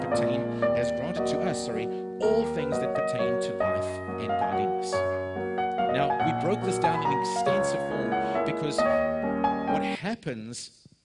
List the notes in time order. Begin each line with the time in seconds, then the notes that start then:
Already playing: G#1 G#3 B3 F4 D#5 F5
0.12 A#1 G#3 A#3 F4 D5
0.62 D#2 D5
1.17 F#3 A#3 F#4 D#5
1.73 F#3 A#3 F#4
2.22 D#2 A#4
2.59 B4
2.72 F#3 A#3 F#4 D#5
2.84 C#5
2.95 D#5
3.19 F#3 A#3 F#4 C#5
3.60 F#2 D#5
4.07 F#3 A#3 F#4
4.29 F5
4.41 G#5
4.52 F#3 A#3 F#4 F#5
4.93 F#2 C#5
5.36 F#3 A#3 F#4
5.58 F#5
5.78 F#3 A#3 F#4 F5
5.89 D#5
5.99 F5
6.10 G#5
6.20 A#1 F#5
6.62 F#3 A#3 F#4
6.84 G#5
6.94 B5
7.05 F#3 A#3 F#4 A#5
7.36 F5
7.46 C#2 C#5
7.91 G#3 A#3 E4
8.12 F#5
8.35 G#3 A#3 E4 E5
8.78 D#2 D#5
8.86 C#5
8.90 D#5
9.22 G3 A#3 C#4
9.44 G#5
9.67 G3 A#3 C#4 G5